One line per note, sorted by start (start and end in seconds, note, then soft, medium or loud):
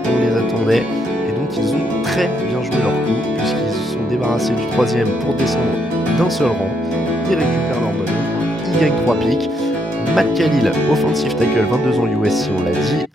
0.04 0.52 C#2 loud
0.04 0.38 C#3 medium
0.04 0.36 F#3 medium
0.04 0.37 A3 medium
0.04 0.38 C#4 medium
0.04 0.38 E4 medium
0.04 0.22 A4 medium
0.37 0.56 F#3 medium
0.37 0.57 A3 medium
0.37 0.56 C#4 medium
0.37 0.55 E4 medium
0.56 1.01 C#2 medium
0.56 0.71 A3 soft
0.56 0.70 C#4 medium
0.56 0.71 E4 medium
0.56 0.70 B4 medium
0.71 0.89 C#3 medium
0.71 0.90 F#3 medium
0.71 0.90 A3 medium
0.71 0.89 C#4 medium
0.71 0.88 E4 medium
0.71 1.03 C#5 medium
0.89 1.04 A3 soft
0.89 1.04 C#4 soft
0.89 1.04 E4 medium
1.05 2.35 C#2 loud
1.05 1.56 F#3 medium
1.05 1.57 A3 medium
1.05 1.56 C#4 medium
1.05 1.55 E4 medium
1.05 1.22 A4 medium
1.56 1.71 A3 soft
1.56 1.72 C#4 medium
1.56 1.72 E4 medium
1.56 1.71 B4 medium
1.72 1.90 F#3 medium
1.72 1.90 A3 medium
1.72 1.90 C#4 medium
1.72 1.89 E4 medium
1.90 2.05 A3 soft
1.90 2.05 C#4 soft
1.90 2.05 E4 medium
1.90 2.04 C#5 medium
2.05 2.39 C#3 medium
2.05 2.37 F#3 medium
2.05 2.38 A3 medium
2.05 2.39 C#4 medium
2.05 2.39 E4 medium
2.05 2.22 A4 medium
2.38 2.69 A1 medium
2.38 2.70 F#3 medium
2.38 2.71 A3 medium
2.38 2.72 C#4 medium
2.38 2.72 E4 medium
2.38 2.56 C#5 medium
2.71 3.20 D2 medium
2.71 3.05 D3 medium
2.71 3.04 F#3 medium
2.71 3.04 A3 medium
2.71 3.05 D4 medium
2.71 3.05 E4 medium
2.71 2.89 A4 loud
3.05 3.23 F#3 medium
3.05 3.24 A3 medium
3.05 3.23 D4 medium
3.05 3.22 E4 medium
3.23 3.69 D2 loud
3.23 3.37 A3 soft
3.23 3.37 D4 medium
3.23 3.38 E4 medium
3.23 3.38 A4 medium
3.38 3.57 D3 medium
3.38 3.57 F#3 medium
3.38 3.57 A3 medium
3.38 3.56 D4 medium
3.38 3.55 E4 medium
3.38 3.72 B4 medium
3.56 3.71 A3 soft
3.56 3.72 D4 medium
3.56 3.72 E4 medium
3.71 4.75 D2 loud
3.71 4.24 F#3 medium
3.71 4.24 A3 medium
3.71 4.23 D4 medium
3.71 4.22 E4 medium
3.71 3.90 A4 medium
4.23 4.37 A3 soft
4.23 4.38 D4 medium
4.23 4.39 E4 medium
4.23 4.38 B4 medium
4.38 4.57 F#3 medium
4.38 4.57 A3 medium
4.38 4.56 D4 medium
4.38 4.55 E4 medium
4.56 4.71 A3 soft
4.56 4.71 D4 soft
4.56 4.71 E4 medium
4.56 4.72 C#5 medium
4.71 5.05 D3 medium
4.71 5.05 F#3 medium
4.71 5.05 A3 medium
4.71 5.05 D4 medium
4.71 5.06 E4 medium
4.71 4.90 A4 medium
5.05 5.87 E2 loud
5.05 5.24 E3 medium
5.05 5.24 A3 medium
5.05 5.23 D4 medium
5.05 5.23 E4 medium
5.05 5.23 B4 medium
5.24 5.38 E3 soft
5.24 5.38 A3 soft
5.24 5.38 D4 soft
5.24 5.39 E4 medium
5.38 5.72 E2 medium
5.38 5.72 B2 medium
5.38 5.71 E3 medium
5.38 5.72 A3 medium
5.38 5.73 D4 medium
5.38 5.73 E4 medium
5.38 5.57 A4 loud
5.72 5.91 E3 medium
5.72 5.90 A3 medium
5.72 5.90 D4 medium
5.72 5.89 E4 medium
5.90 6.36 E2 medium
5.90 6.05 E3 soft
5.90 6.05 A3 medium
5.90 6.05 D4 medium
5.90 6.06 E4 medium
5.90 6.06 B4 medium
6.05 6.24 E2 medium
6.05 6.24 B2 medium
6.05 6.24 E3 medium
6.05 6.24 A3 medium
6.05 6.23 D4 medium
6.05 6.23 E4 medium
6.05 6.38 C#5 medium
6.24 6.38 E3 soft
6.24 6.38 A3 soft
6.24 6.39 D4 medium
6.24 6.39 E4 medium
6.39 7.69 E2 loud
6.39 6.91 E3 medium
6.39 6.91 A3 medium
6.39 6.90 D4 medium
6.39 6.90 E4 medium
6.39 6.57 B4 medium
6.91 7.04 E3 soft
6.91 7.05 A3 medium
6.91 7.06 D4 medium
6.91 7.06 E4 medium
6.91 7.06 C#5 medium
7.06 7.24 E3 medium
7.06 7.24 A3 medium
7.06 7.24 D4 medium
7.06 7.23 E4 medium
7.25 7.39 E3 soft
7.25 7.40 A3 soft
7.25 7.40 D4 medium
7.25 7.40 E4 medium
7.25 7.39 D5 medium
7.40 7.73 E2 medium
7.40 7.74 B2 medium
7.40 7.72 E3 medium
7.40 7.73 A3 medium
7.40 7.73 D4 medium
7.40 7.74 E4 medium
7.40 7.57 B4 medium
7.73 8.04 E1 medium
7.73 7.91 E3 medium
7.73 7.92 A3 medium
7.73 7.91 D4 medium
7.73 7.91 E4 medium
7.73 7.91 D5 medium
7.92 8.06 E3 soft
7.92 8.07 A3 soft
7.92 8.07 D4 soft
7.92 8.06 E4 soft
8.06 9.08 A1 loud
8.06 8.40 A2 medium
8.06 8.39 E3 medium
8.06 8.39 G#3 medium
8.06 8.40 C#4 medium
8.06 8.40 E4 loud
8.06 8.24 G#4 loud
8.40 8.72 E3 medium
8.40 8.73 G#3 medium
8.40 8.73 C#4 medium
8.40 8.73 E4 medium
8.59 8.74 A4 medium
8.73 9.25 A2 medium
8.73 9.25 E3 medium
8.73 9.25 G#3 medium
8.73 9.25 C#4 medium
8.73 9.23 E4 medium
8.73 9.05 B4 medium
9.07 9.47 E2 medium
9.07 9.24 A4 medium
9.25 9.59 G#3 soft
9.25 9.58 C#4 medium
9.25 9.57 E4 medium
9.58 9.72 G#3 medium
9.58 9.73 C#4 medium
9.58 9.73 E4 medium
9.58 9.73 B4 medium
9.73 10.36 A1 loud
9.73 10.05 E3 medium
9.73 10.05 G#3 medium
9.73 10.05 C#4 medium
9.73 10.06 E4 medium
9.92 10.06 C#5 medium
10.06 10.24 A2 medium
10.06 10.25 E3 medium
10.06 10.25 G#3 medium
10.06 10.25 C#4 medium
10.06 10.23 E4 medium
10.06 10.24 A4 medium
10.25 10.40 G#3 soft
10.25 10.40 C#4 medium
10.25 10.40 E4 medium
10.40 10.71 A1 medium
10.40 10.58 E3 medium
10.40 10.59 G#3 medium
10.40 10.59 C#4 medium
10.40 10.58 E4 medium
10.40 10.57 C#5 medium
10.59 10.74 G#3 soft
10.59 10.73 C#4 soft
10.59 10.74 E4 medium
10.73 11.69 D2 loud
10.73 11.06 D3 medium
10.73 11.07 A3 medium
10.73 11.07 C#4 medium
10.73 11.07 F#4 medium
10.73 10.91 A4 loud
11.07 11.40 D3 medium
11.07 11.40 A3 medium
11.07 11.40 C#4 medium
11.07 11.40 F#4 medium
11.25 11.39 B4 medium
11.40 11.92 D3 medium
11.40 11.92 A3 loud
11.40 11.92 C#4 medium
11.40 11.91 F#4 medium
11.40 11.72 C#5 medium
11.73 12.36 A1 medium
11.73 11.91 A4 medium
11.92 12.26 A3 soft
11.92 12.25 C#4 soft
11.92 12.24 F#4 medium
12.25 12.40 A3 soft
12.25 12.41 C#4 medium
12.25 12.40 F#4 medium
12.25 12.39 B4 medium
12.40 13.03 D2 loud
12.40 12.73 D3 medium
12.40 12.73 A3 medium
12.40 12.74 C#4 medium
12.40 12.74 F#4 medium
12.58 12.73 C#5 medium
12.73 12.92 D3 medium
12.73 12.92 A3 medium
12.73 12.92 C#4 loud
12.73 12.91 F#4 loud
12.73 12.91 A4 medium
12.92 13.06 A3 medium
12.92 13.06 C#4 medium
12.92 13.06 F#4 medium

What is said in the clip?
on les attendait. Et donc, ils ont très bien joué leur coup, puisqu'ils se sont débarrassés du troisième pour descendre d'un seul rang. Ils récupèrent leur bonhomme. Trois pics. Il gagne 3 pics. Matt Khalil, offensive tackle, 22 ans USC, on l'a dit,